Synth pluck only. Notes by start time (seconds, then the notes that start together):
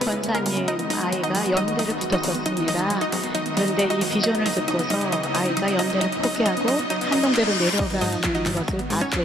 0.01 B3 B4
0.35 A#3 A#4
0.68 D#4 D#5
0.90 D#4 D#5
1.23 D#4 D#5
1.57 D#4 D#5
1.79 D#4 D#5
2.12 D#4 D#5
2.46 D#4 D#5
2.68 D#4 D#5
3.01 D#4 D#5
3.35 D#4 D#5
3.57 D#4 D#5
3.90 D#4 D#5
4.24 D#4 D#5
4.46 D#4 D#5
4.68 D#4 D#5
4.90 D#4 D#5
5.12 D#4 D#5
5.35 D#4 D#5
5.57 D#4 D#5
5.79 D#4 D#5
6.01 D#4 D#5
6.23 D#4 D#5
6.46 D#4 D#5
6.68 D#4 D#5
6.90 D#4 D#5
7.12 D#4 D#5
7.79 D#4 D#5
8.01 D#4 D#5
8.35 D#4 D#5
9.01 C#4 C#5